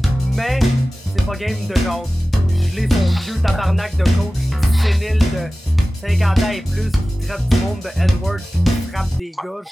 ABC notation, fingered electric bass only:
X:1
M:4/4
L:1/16
Q:"Swing 16ths" 1/4=104
K:Fm
V:1 name="Fingered electric bass" clef=bass
C,,3 C,, C,2 z G,, z2 A,,2 z2 =E,,,2 | F,,,3 C,, F,,2 z E,, z F,, z E,, F,, z C,, =D,, | E,,3 E,, E,2 z E,, z2 F,,2 z2 _G,,,2 | G,,,3 =B,,, G,,2 z F,, z G,, z F,, G,, z F,,, =E,,, |]